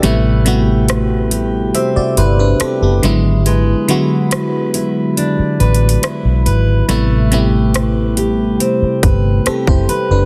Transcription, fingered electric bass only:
\new Staff \with { instrumentName = "Fingered electric bass" } { \clef bass \time 4/4 \key a \dorian \tempo 4 = 70 a,,2 r8 g,,8 r16 fis,,16 gis,,8~ | gis,,8 r2 a,,8 r16 b,,16 gis,,8 | a,,2 r8 g,,8 r16 fis,,16 r16 fis,,16 | }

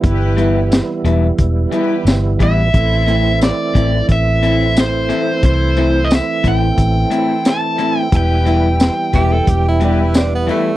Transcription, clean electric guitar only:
\new Staff \with { instrumentName = "Clean electric guitar" } { \time 4/4 \key e \minor \tempo 4 = 89 r8 <e g b e'>8 r8 <e g b e'>8 r8 <e g b e'>8 r8 <e g b e'>8 | r8 <a, a c' e'>8 r8 <a, a c' e'>8 r8 <a, a c' e'>8 r8 <a, a c' e'>8 | r8 <a, a c' e'>8 r8 <a, a c' e'>8 r8 <a, a c' e'>8 r8 <a, a c' e'>8 | r8 <e g b e'>8 r8 <e g b e'>8 r8 <e g b e'>8 r8 <e g b e'>8 | }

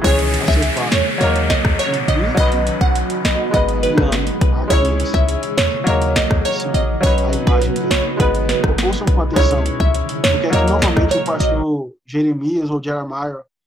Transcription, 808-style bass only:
\new Staff \with { instrumentName = "808-style bass" } { \clef bass \time 4/4 \key cis \dorian \tempo 4 = 103 cis,8. cis,8 r16 e,16 r16 dis,8. dis,16 r8 ais,,8 | b,,8. b,,8 r16 b,,16 r16 gis,,8. gis,,8. b,,8 | cis,8. cis,8 r16 e,16 r16 dis,8. dis,16 r8 ais,,8 | b,,8. b,,8 r16 b,,16 r16 gis,,8. gis,,8. b,,8 |
cis,8. cis,8 r16 e,16 r16 dis,8. dis,16 r8 ais,,8 | }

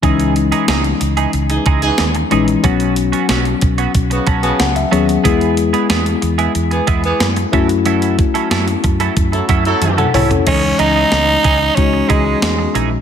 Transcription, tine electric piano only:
\new Staff \with { instrumentName = "Tine electric piano" } { \time 4/4 \key cis \minor \tempo 4 = 92 << { r1 | r2 r8 a''16 gis''16 fis''16 e''8. | r1 | r2. r16 <a' fis''>16 <e' cis''>16 <cis' a'>16~ |
<cis' a'>16 r2. r8. | } \\ { <e gis cis' dis'>4.~ <e gis cis' dis'>16 r4. r16 <e gis cis' dis'>8 | <fis b cis' fis'>4.~ <fis b cis' fis'>16 r4. r16 <fis b cis' gis'>8 | <gis b e' gis'>4.~ <gis b e' gis'>16 r4. r16 <a cis' e' fis'>8~ | <a cis' e' fis'>4~ <a cis' e' fis'>16 r2 r8. |
<e gis cis' dis'>4.~ <e gis cis' dis'>16 r16 <gis cis' dis' fis'>4.~ <gis cis' dis' fis'>16 r16 | } >> }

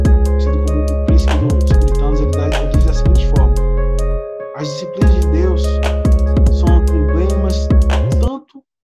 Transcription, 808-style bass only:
\new Staff \with { instrumentName = "808-style bass" } { \clef bass \time 4/4 \key des \lydian \tempo 4 = 145 des,2~ des,8 des,8. des16 des,8 | f,,4~ f,,16 f,8~ f,32 f,,8~ f,,32 ees,,8. f,,16 f,,8 | f,,2 r2 | des,2~ des,8 des,8. des,16 des,8 |
des,2~ des,8 des,8. des16 des,8 | }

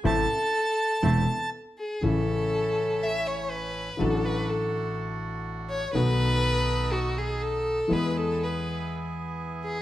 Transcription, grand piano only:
\new Staff \with { instrumentName = "Grand piano" } { \clef bass \time 4/4 \key a \minor \tempo 4 = 122 <a,, a, c e a e'>8 r4. <e,, e, c e a e'>8 r4. | \key a \major <a,, a, cis e a e'>1 | <a,, a, d fis a fis'>1 | <b,, b, dis a b fis'>1 |
<e, e gis b gis'>1 | }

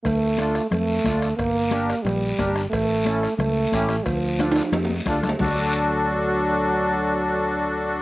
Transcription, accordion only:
\new Staff \with { instrumentName = "Accordion" } { \time 4/4 \key a \phrygian \tempo 4 = 179 r4 <d' f' a'>8 r4. <d' f' a'>8 r8 | r4 <d' g' bes'>8 r4. <d' g' bes'>8 r8 | r4 <cis' e' a'>8 r4. <cis' e' g'>8 r8 | r4 <d' f' a'>8 r4. <d' f' a'>8 r8 |
<d' fis' a'>1~ | <d' fis' a'>1 | }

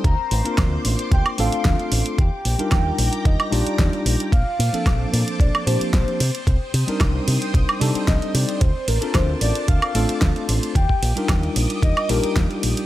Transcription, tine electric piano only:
\new Staff \with { instrumentName = "Tine electric piano" } { \time 4/4 \key bes \major \tempo 4 = 112 r8. <bes c' d' f' bes'>4.~ <bes c' d' f' bes'>16 <a c' d' f' a'>4. | r8. <g d' ees' f' bes'>4.~ <g d' ees' f' bes'>16 <g d' ees' f' g'>4. | r8. <f bes c' d' a'>4.~ <f bes c' d' a'>16 <f bes c' d' g'>4 r8 | r8. <g c' d' ees' bes'>4.~ <g c' d' ees' bes'>16 <g c' d' ees' a'>4. |
r8. <c' d' f' a' bes'>4.~ <c' d' f' a' bes'>16 <a c' d' f' a'>4. | r8. <g d' ees' f' bes'>4.~ <g d' ees' f' bes'>16 <g d' ees' f' g'>4. | }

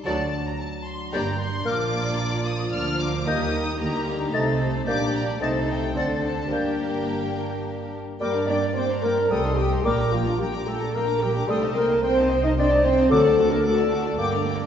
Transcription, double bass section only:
\new Staff \with { instrumentName = "Double bass section" } { \clef bass \time 3/4 \key g \minor \tempo 4 = 111 d,4 r4 g,,4 | bes,,2 d,4 | ees,4 d,4 c,4 | bes,,4 c,4 d,4 |
g,,2~ g,,8 r8 | g,2 c,4 | bes,,2. | c,2. |
d,2 g,,4 | }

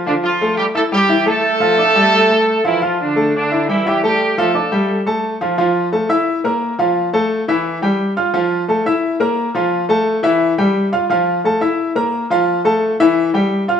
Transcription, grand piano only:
\new Staff \with { instrumentName = "Grand piano" } { \time 4/4 \key f \major \tempo 4 = 174 <f f' f''>4 <a a' a''>4 <e' e'' e'''>8 <g g' g''>8 <e e' e''>8 <a a' a''>8~ | <a a' a''>8 <f f' f''>8 <d' d'' d'''>8 <g g' g''>4 <a a' a''>4 <f f' f''>8 | <f f' f''>4 <a a' a''>4 <e' e'' e'''>8 <g g' g''>8 <e e' e''>8 <a a' a''>8~ | <a a' a''>8 <f f' f''>8 <d' d'' d'''>8 <g g' g''>4 <a a' a''>4 <f f' f''>8 |
<f f' f''>4 <a a' a''>8 <e' e'' e'''>4 <bes bes' bes''>4 <f f' f''>8~ | <f f' f''>8 <a a' a''>4 <e e' e''>4 <g g' g''>4 <f' f'' f'''>8 | <f f' f''>4 <a a' a''>8 <e' e'' e'''>4 <bes bes' bes''>4 <f f' f''>8~ | <f f' f''>8 <a a' a''>4 <e e' e''>4 <g g' g''>4 <f' f'' f'''>8 |
<f f' f''>4 <a a' a''>8 <e' e'' e'''>4 <bes bes' bes''>4 <f f' f''>8~ | <f f' f''>8 <a a' a''>4 <e e' e''>4 <g g' g''>4 <f' f'' f'''>8 | }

